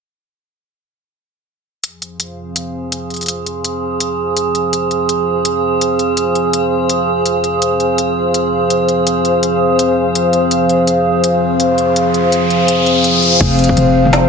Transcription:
1.83 F3 G#4, closed hi-hat
1.99 C5, closed hi-hat
2.10 F5
2.17 C4, closed hi-hat
2.56 closed hi-hat
2.92 closed hi-hat
3.10 closed hi-hat
3.14 closed hi-hat
3.16 closed hi-hat
3.21 closed hi-hat
3.23 closed hi-hat
3.26 closed hi-hat
3.28 closed hi-hat
3.46 closed hi-hat
3.65 closed hi-hat
4.00 closed hi-hat
4.37 closed hi-hat
4.55 closed hi-hat
4.73 closed hi-hat
4.91 closed hi-hat
5.09 closed hi-hat
5.45 closed hi-hat
5.81 closed hi-hat
5.99 closed hi-hat
6.17 closed hi-hat
6.35 closed hi-hat
6.53 closed hi-hat
6.89 closed hi-hat
7.26 closed hi-hat
7.44 closed hi-hat
7.62 closed hi-hat
7.80 closed hi-hat
7.98 closed hi-hat
8.34 closed hi-hat
8.70 closed hi-hat
8.89 closed hi-hat
9.07 closed hi-hat
9.25 closed hi-hat
9.43 closed hi-hat
9.79 closed hi-hat
10.15 closed hi-hat
10.33 closed hi-hat
10.51 closed hi-hat, riser
10.69 closed hi-hat
10.87 closed hi-hat
11.24 closed hi-hat
11.60 closed hi-hat
11.78 closed hi-hat
11.96 closed hi-hat
12.14 closed hi-hat
12.32 closed hi-hat
12.50 closed hi-hat
12.68 closed hi-hat
12.86 closed hi-hat
13.04 closed hi-hat
13.22 closed hi-hat
13.41 F1 F4, kick, closed hi-hat, crash
13.59 closed hi-hat
13.64 closed hi-hat
13.69 kick
13.77 closed hi-hat, mid tom
14.05 mid tom
14.11 snare, closed hi-hat, mid tom

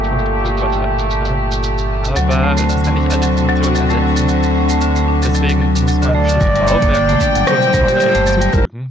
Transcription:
Already playing: G1 A#2 A3 G4
0.04 shaker
0.18 shaker
0.45 shaker
0.57 shaker
0.72 shaker
0.99 shaker
1.10 shaker
1.25 shaker
1.52 shaker
1.63 shaker
1.78 shaker
2.04 shaker
2.16 D2 D3 F#3 C4 F#4, shaker
2.31 F#3, shaker
2.43 A3
2.57 A3, shaker
2.69 D3, shaker
2.84 A3, shaker
2.96 D4
3.11 F#3, shaker
3.22 F#3, shaker
3.37 F#3, shaker
3.49 F#3
3.63 F#4, shaker
3.75 F#3, shaker
3.90 A3, shaker
4.02 F#3
4.17 F#3, shaker
4.28 F#3, shaker
4.43 F#3, shaker
4.55 A3
4.69 A3, shaker
4.81 D3, shaker
4.96 A3, shaker
5.08 D4
5.23 F#3, shaker
5.34 F#3, shaker
5.49 F#3, shaker
5.61 F#3
5.76 D4, shaker
5.88 F#3, shaker
6.02 D3, shaker
6.08 D#5
6.14 A3 D5
6.29 D3, shaker
6.41 G1 A#2 G3 G5, kick, shaker
6.56 G3, closed hi-hat, shaker
6.68 A#3, shaker
6.82 G1 A#3, kick, closed hi-hat, shaker
6.94 D3, shaker
7.09 A3, closed hi-hat, shaker
7.21 D4, kick, shaker
7.35 G1 F#3, closed hi-hat, shaker
7.41 D5
7.47 G3 C5, cross-stick, shaker
7.62 G3, shaker
7.74 D2 G3, kick, shaker
7.88 G4, closed hi-hat, shaker
8.00 G3, shaker
8.15 G1 A3, closed hi-hat, shaker
8.27 F#3, shaker
8.41 G3, closed hi-hat, shaker
8.53 G1 G3 A#4 A5, kick, shaker

